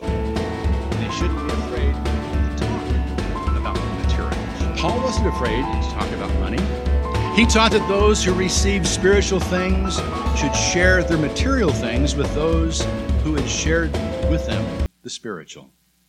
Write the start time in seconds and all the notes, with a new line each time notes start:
Already playing: A4
0.02 snare
0.07 C#2 A2 E3, kick, snare
0.24 muted upright bass stroke, snare
0.35 E2 A2 E3 F#3 A3 C#4 E4, snare, hi-hat pedal
0.52 C#4 E4, muted upright bass stroke, snare
0.58 snare
0.64 E2 F#2 A2 F#3, kick, snare
0.72 snare
0.80 snare
0.92 A2 E3 A3 C#4 E4, snare, hi-hat pedal
1.09 C#4 E4 C6, muted upright bass stroke, snare
1.20 D2 D3 A3 E6, kick, snare
1.29 C#6, snare
1.36 D2 D6, snare
1.45 D2 D3 C#6, snare, hi-hat pedal
1.49 A3 B3 D4 F#4 D6
1.65 D4 F#4, muted upright bass stroke, snare
1.72 snare
1.77 D2 A2 D3 B3, kick, snare
1.94 snare
2.05 D2 D3 A3 D4 F#4, snare, hi-hat pedal
2.22 D4 F#4, snare
2.27 snare
2.33 F#2 D3 A3, kick, snare
2.50 muted upright bass stroke, snare
2.61 A2 D3 A3 B3 D4 F#4, snare, hi-hat pedal
2.78 D4 F#4, muted upright bass stroke, snare
2.84 snare
2.90 F#2 B2 D3 B3, kick, snare
3.07 muted upright bass stroke, snare
3.18 G1 B2 D3 A3, snare, hi-hat pedal
3.35 C6, snare
3.41 snare
3.46 A1 A2 E3 E6, kick, snare
3.55 snare
3.60 A1 B5, snare
3.65 C6
3.71 A2 E3 C6
3.75 A1 F#3 A3 C#4 E4 C#6, snare, hi-hat pedal
3.91 C#4 E4, muted upright bass stroke, snare
3.98 snare
4.03 A1 E2 A2 F#3, kick, snare
4.12 snare
4.20 muted upright bass stroke, snare
4.32 A1 A2 E3 A3 C#4 E4, snare, hi-hat pedal
4.49 C#4 E4, muted upright bass stroke, snare
4.54 snare
4.60 C#2 A2 E3, kick, snare
4.77 C6, muted upright bass stroke, snare
4.88 E2 A2 E3 F#3 A3 C#4 E4 A5, snare, hi-hat pedal
4.98 C6
5.05 C6, muted upright bass stroke, snare
5.16 E2 F#2 A2 F#3 A5, kick, snare
5.26 C6
5.33 C6, muted upright bass stroke, snare
5.44 F#1 A2 E3 A3 C#4 E4 A5, snare, hi-hat pedal
5.54 C6
5.61 C#4 E4 G5 B5, muted upright bass stroke, snare
5.73 E1 E2 B2, kick, snare
5.89 E1, snare
6.01 E1 E2 C#3 E3 G#3 B3 E4, snare, hi-hat pedal
6.17 B3 E4, muted upright bass stroke, snare
6.23 snare
6.29 E1 E2 B2 C#3, kick, snare
6.46 snare
6.57 C#2 E2 B2 E3 G#3 B3 E4, snare, hi-hat pedal
6.74 muted upright bass stroke, snare
6.86 D2 D3 A3, kick, snare
7.02 C6, snare
7.13 A2 D3 A3 B3 D4 F#4 A5, snare, hi-hat pedal
7.25 C6
7.30 D4 F#4, muted upright bass stroke, snare
7.34 C6, snare
7.43 A2 B2 D3 B3 A5, kick, snare
7.53 C6
7.59 C6, muted upright bass stroke, snare
7.71 D3 A3 D4 F#4 A5, snare, hi-hat pedal
7.81 C6
7.88 D4 F#4 C#6, muted upright bass stroke, snare
7.94 snare
7.99 A1 A2 E3, kick, snare
8.16 A1, snare
8.27 A1 A2 E3 F#3 A3 C#4 E4, snare, hi-hat pedal
8.44 C#4 E4, muted upright bass stroke, snare
8.50 snare
8.56 A1 E2 A2 F#3, kick, snare
8.65 snare
8.72 muted upright bass stroke, snare
8.84 A1 A2 E3 A3 C#4 E4, snare, hi-hat pedal
9.00 C#4 E4, muted upright bass stroke, snare
9.13 C#2 G2 A2 E3, kick, snare
9.29 muted upright bass stroke, snare
9.41 E2 F#2 A2 F#3, snare, hi-hat pedal
9.57 E6, muted upright bass stroke, snare
9.69 E1 E2 B2, kick, snare
9.85 E6, muted upright bass stroke, snare
9.96 E2 B2 E3 G#3 B3 E4 D#6, snare, hi-hat pedal
10.12 B3 E4 C#6, muted upright bass stroke, snare
10.20 G#5
10.25 A1 A2 E5 A5, kick, snare, crash
10.35 snare
10.41 A1 E5 A5, snare
10.52 A1 E3 A3 C#4 E4 C#5 F#5, snare, hi-hat pedal
10.70 C#4 E4 C#5 F#5, muted upright bass stroke, snare
10.77 C5 E5, snare
10.82 A1 E2, kick, snare
10.92 snare
10.98 C5 E5, snare
11.10 A1 E3 A3 C#4 E4 A4 C#5, snare, hi-hat pedal
11.27 C#4 E4, muted upright bass stroke, snare
11.40 D2 D3, kick, snare
11.56 muted upright bass stroke, snare
11.68 A2 D3 A3 D4 F#4 E5, snare, hi-hat pedal
11.80 C#5
11.85 D4 F#4 D5, muted upright bass stroke, snare
11.91 snare
11.95 B2 C#3 D5, kick, snare
12.05 snare
12.13 muted upright bass stroke, snare
12.24 G1 G2 C#5, snare, hi-hat pedal
12.40 C#5, muted upright bass stroke, snare
12.47 snare
12.52 A1 A2, kick, snare
12.69 A1, snare
12.79 A1 E3 A3 C#4 E4 C#5, snare, hi-hat pedal
12.97 C#4 E4, muted upright bass stroke, snare
13.09 A1 E2, kick, snare
13.17 snare
13.26 snare
13.37 A1 E3 A3 C#4 E4, snare, hi-hat pedal
13.53 C#4 E4, muted upright bass stroke, snare
13.66 C#2 A2, kick, snare
13.74 snare
13.82 muted upright bass stroke, snare
13.93 E2 E3 A3 C#4 E4 E5, snare, hi-hat pedal
14.07 B4
14.11 C5, muted upright bass stroke, snare
14.17 snare
14.22 E2 F#2 C5, kick, snare
14.40 snare
14.51 A2 E3 A3 C#4 E4 C#5, snare, hi-hat pedal
14.67 C#4 E4 C#5, muted upright bass stroke, snare
14.74 snare
14.79 D2 D3, kick, snare